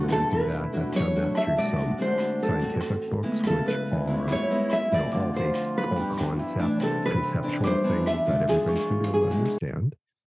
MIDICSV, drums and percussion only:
0, 0, Header, 1, 2, 480
1, 0, Start_track
1, 0, Tempo, 419580
1, 95, Time_signature, 4, 2, 24, 8
1, 10966, End_track
2, 0, Start_track
2, 0, Title_t, "Drums"
2, 97, Note_on_c, 9, 36, 64
2, 102, Note_on_c, 9, 37, 60
2, 102, Note_on_c, 9, 42, 44
2, 212, Note_off_c, 9, 36, 0
2, 217, Note_off_c, 9, 37, 0
2, 217, Note_off_c, 9, 42, 0
2, 342, Note_on_c, 9, 42, 24
2, 456, Note_off_c, 9, 42, 0
2, 577, Note_on_c, 9, 42, 37
2, 691, Note_off_c, 9, 42, 0
2, 824, Note_on_c, 9, 42, 28
2, 938, Note_off_c, 9, 42, 0
2, 1059, Note_on_c, 9, 37, 59
2, 1059, Note_on_c, 9, 42, 42
2, 1061, Note_on_c, 9, 36, 63
2, 1174, Note_off_c, 9, 37, 0
2, 1174, Note_off_c, 9, 42, 0
2, 1176, Note_off_c, 9, 36, 0
2, 1310, Note_on_c, 9, 42, 26
2, 1424, Note_off_c, 9, 42, 0
2, 1546, Note_on_c, 9, 37, 65
2, 1546, Note_on_c, 9, 42, 43
2, 1660, Note_off_c, 9, 37, 0
2, 1660, Note_off_c, 9, 42, 0
2, 1787, Note_on_c, 9, 42, 28
2, 1901, Note_off_c, 9, 42, 0
2, 2020, Note_on_c, 9, 36, 61
2, 2021, Note_on_c, 9, 42, 43
2, 2134, Note_off_c, 9, 36, 0
2, 2135, Note_off_c, 9, 42, 0
2, 2262, Note_on_c, 9, 42, 27
2, 2376, Note_off_c, 9, 42, 0
2, 2494, Note_on_c, 9, 37, 63
2, 2494, Note_on_c, 9, 42, 45
2, 2609, Note_off_c, 9, 37, 0
2, 2609, Note_off_c, 9, 42, 0
2, 2731, Note_on_c, 9, 42, 29
2, 2845, Note_off_c, 9, 42, 0
2, 2966, Note_on_c, 9, 42, 49
2, 2973, Note_on_c, 9, 36, 60
2, 3080, Note_off_c, 9, 42, 0
2, 3088, Note_off_c, 9, 36, 0
2, 3211, Note_on_c, 9, 37, 61
2, 3211, Note_on_c, 9, 42, 28
2, 3325, Note_off_c, 9, 37, 0
2, 3325, Note_off_c, 9, 42, 0
2, 3449, Note_on_c, 9, 42, 51
2, 3563, Note_off_c, 9, 42, 0
2, 3691, Note_on_c, 9, 42, 28
2, 3805, Note_off_c, 9, 42, 0
2, 3932, Note_on_c, 9, 37, 66
2, 3932, Note_on_c, 9, 42, 45
2, 3933, Note_on_c, 9, 36, 61
2, 4047, Note_off_c, 9, 36, 0
2, 4047, Note_off_c, 9, 37, 0
2, 4047, Note_off_c, 9, 42, 0
2, 4175, Note_on_c, 9, 42, 28
2, 4289, Note_off_c, 9, 42, 0
2, 4413, Note_on_c, 9, 42, 42
2, 4527, Note_off_c, 9, 42, 0
2, 4653, Note_on_c, 9, 42, 28
2, 4768, Note_off_c, 9, 42, 0
2, 4895, Note_on_c, 9, 37, 65
2, 4895, Note_on_c, 9, 42, 39
2, 4896, Note_on_c, 9, 36, 60
2, 5009, Note_off_c, 9, 37, 0
2, 5009, Note_off_c, 9, 42, 0
2, 5010, Note_off_c, 9, 36, 0
2, 5136, Note_on_c, 9, 42, 25
2, 5250, Note_off_c, 9, 42, 0
2, 5373, Note_on_c, 9, 37, 63
2, 5373, Note_on_c, 9, 42, 43
2, 5488, Note_off_c, 9, 37, 0
2, 5488, Note_off_c, 9, 42, 0
2, 5610, Note_on_c, 9, 42, 27
2, 5725, Note_off_c, 9, 42, 0
2, 5852, Note_on_c, 9, 42, 45
2, 5857, Note_on_c, 9, 36, 64
2, 5967, Note_off_c, 9, 42, 0
2, 5971, Note_off_c, 9, 36, 0
2, 6093, Note_on_c, 9, 42, 26
2, 6207, Note_off_c, 9, 42, 0
2, 6337, Note_on_c, 9, 37, 57
2, 6337, Note_on_c, 9, 42, 47
2, 6452, Note_off_c, 9, 37, 0
2, 6452, Note_off_c, 9, 42, 0
2, 6585, Note_on_c, 9, 42, 28
2, 6699, Note_off_c, 9, 42, 0
2, 6821, Note_on_c, 9, 36, 57
2, 6825, Note_on_c, 9, 42, 48
2, 6936, Note_off_c, 9, 36, 0
2, 6939, Note_off_c, 9, 42, 0
2, 7066, Note_on_c, 9, 37, 59
2, 7066, Note_on_c, 9, 42, 28
2, 7180, Note_off_c, 9, 37, 0
2, 7180, Note_off_c, 9, 42, 0
2, 7306, Note_on_c, 9, 42, 45
2, 7420, Note_off_c, 9, 42, 0
2, 7544, Note_on_c, 9, 42, 30
2, 7659, Note_off_c, 9, 42, 0
2, 7780, Note_on_c, 9, 36, 67
2, 7786, Note_on_c, 9, 37, 59
2, 7786, Note_on_c, 9, 42, 50
2, 7895, Note_off_c, 9, 36, 0
2, 7901, Note_off_c, 9, 37, 0
2, 7901, Note_off_c, 9, 42, 0
2, 8024, Note_on_c, 9, 42, 28
2, 8138, Note_off_c, 9, 42, 0
2, 8258, Note_on_c, 9, 42, 45
2, 8373, Note_off_c, 9, 42, 0
2, 8497, Note_on_c, 9, 42, 27
2, 8611, Note_off_c, 9, 42, 0
2, 8738, Note_on_c, 9, 36, 55
2, 8738, Note_on_c, 9, 37, 65
2, 8738, Note_on_c, 9, 42, 44
2, 8852, Note_off_c, 9, 36, 0
2, 8852, Note_off_c, 9, 37, 0
2, 8852, Note_off_c, 9, 42, 0
2, 8984, Note_on_c, 9, 42, 26
2, 9098, Note_off_c, 9, 42, 0
2, 9224, Note_on_c, 9, 37, 59
2, 9224, Note_on_c, 9, 42, 46
2, 9338, Note_off_c, 9, 37, 0
2, 9338, Note_off_c, 9, 42, 0
2, 9465, Note_on_c, 9, 42, 30
2, 9580, Note_off_c, 9, 42, 0
2, 9698, Note_on_c, 9, 36, 62
2, 9704, Note_on_c, 9, 38, 43
2, 9812, Note_off_c, 9, 36, 0
2, 9819, Note_off_c, 9, 38, 0
2, 10016, Note_on_c, 9, 38, 43
2, 10130, Note_off_c, 9, 38, 0
2, 10340, Note_on_c, 9, 48, 50
2, 10454, Note_off_c, 9, 48, 0
2, 10650, Note_on_c, 9, 47, 60
2, 10654, Note_on_c, 9, 36, 62
2, 10764, Note_off_c, 9, 47, 0
2, 10768, Note_off_c, 9, 36, 0
2, 10815, Note_on_c, 9, 45, 49
2, 10929, Note_off_c, 9, 45, 0
2, 10966, End_track
0, 0, End_of_file